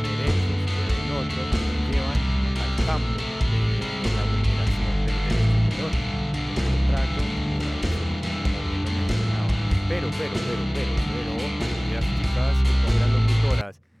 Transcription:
Already playing: upright bass A2
0.04 overdriven electric guitar D3 A3, ride
0.27 upright bass F#2, overdriven electric guitar D3 B3, snare, ride
0.67 overdriven electric guitar D3 B3, snare, ride
0.89 upright bass E2, overdriven electric guitar D3 A3, kick, snare, ride
1.29 overdriven electric guitar D3 A3, ride
1.52 upright bass D2, overdriven electric guitar D3 B3, snare, ride
1.93 overdriven electric guitar D3 B3, kick, ride
2.15 upright bass C2, overdriven electric guitar C3 G3, kick, ride
2.55 overdriven electric guitar C3 G3, snare, ride
2.78 upright bass A#1, overdriven electric guitar C3 A3, snare, ride
3.18 overdriven electric guitar C3 A3, muted upright bass stroke, ride
3.41 upright bass A1, overdriven electric guitar C3 G3, kick, ride
3.81 overdriven electric guitar C3 G3, muted upright bass stroke, ride
4.03 upright bass G#1, overdriven electric guitar C3 A3, snare, ride
4.44 overdriven electric guitar C3 A3, kick, ride
4.67 upright bass G1, overdriven electric guitar G2 D3, kick, snare, ride
5.08 overdriven electric guitar G2 D3, ride
5.30 upright bass A1, overdriven electric guitar G2 E3, snare, ride
5.71 overdriven electric guitar G2 E3, snare, ride
5.93 upright bass B1, overdriven electric guitar G2 D3, kick, ride
6.34 overdriven electric guitar G2 D3, ride
6.56 upright bass C2, overdriven electric guitar G2 E3, snare, ride
6.97 overdriven electric guitar G2 E3, muted upright bass stroke, kick, ride
7.19 upright bass D2, overdriven electric guitar G2 D3, kick, snare, ride
7.60 overdriven electric guitar G2 D3, snare, ride
7.82 upright bass E2, overdriven electric guitar G2 E3, snare, ride
8.23 overdriven electric guitar G2 E3, snare, ride
8.45 upright bass F2, overdriven electric guitar G2 D3, kick, snare, ride
8.86 overdriven electric guitar G2 D3, ride
9.08 overdriven electric guitar G2 E3, upright bass A2, snare, ride
9.49 overdriven electric guitar G2 E3, kick, ride
9.71 overdriven electric guitar G2 D3, upright bass G2, kick, closed hi-hat
10.12 overdriven electric guitar G2 D3, closed hi-hat
10.34 upright bass C2, overdriven electric guitar G2 E3, snare, closed hi-hat
10.74 overdriven electric guitar G2 E3, closed hi-hat
10.97 upright bass D2, overdriven electric guitar G2 D3, kick, closed hi-hat
11.38 overdriven electric guitar G2 D3, closed hi-hat
11.60 upright bass B1, overdriven electric guitar G2 E3, snare, closed hi-hat
12.01 overdriven electric guitar G2 E3, kick, closed hi-hat
12.24 upright bass C2, overdriven electric guitar C3 G3, kick, snare, closed hi-hat
12.65 overdriven electric guitar C3 G3, snare, closed hi-hat
12.87 upright bass A1, overdriven electric guitar C3 A3, snare, closed hi-hat
13.28 overdriven electric guitar C3 A3, snare, closed hi-hat
13.51 upright bass A#1, overdriven electric guitar C3 G3, kick, closed hi-hat

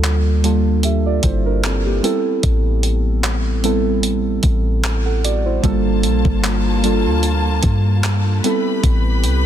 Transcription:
Already playing: 808-style bass D2, synth keys G3 A#3 D4 F4 A4
0.04 clap, closed hi-hat
0.43 synth keys G3 A#3 D4 F4 A4, closed hi-hat
0.83 synth keys G4 E5, closed hi-hat
1.06 synth keys F4 D5
1.23 808-style bass G1, synth keys E4 C5, kick, closed hi-hat
1.46 synth keys D4 A#4
1.64 synth keys C4 A4, clap, closed hi-hat
1.86 synth keys A#3 G4
2.03 synth keys G3 B3 C4 E4 A4, closed hi-hat
2.43 808-style bass A1, kick, closed hi-hat
2.83 closed hi-hat
3.24 clap, closed hi-hat
3.63 synth keys G3 B3 C4 E4 A4, closed hi-hat
4.03 closed hi-hat
4.43 808-style bass A1, kick, closed hi-hat
4.84 clap, closed hi-hat
5.05 synth keys A4 F#5
5.24 synth keys F#4 D5, closed hi-hat
5.45 synth keys E4 C5
5.63 808-style bass G1, synth keys G3 A#3 D4 F4 A4, string section A#3 F4 A5, kick, closed hi-hat
6.03 808-style bass A#1, closed hi-hat
6.25 808-style bass G1, kick
6.44 clap, closed hi-hat
6.83 synth keys G3 A#3 D4 F4 A4, closed hi-hat
7.05 808-style bass D2
7.23 closed hi-hat
7.63 808-style bass G2, kick, closed hi-hat
8.03 clap, closed hi-hat
8.43 synth keys G3 B3 C4 E4 A4, string section G4 B4 B5, closed hi-hat
8.84 808-style bass A1, kick, closed hi-hat
9.24 808-style bass C2, closed hi-hat

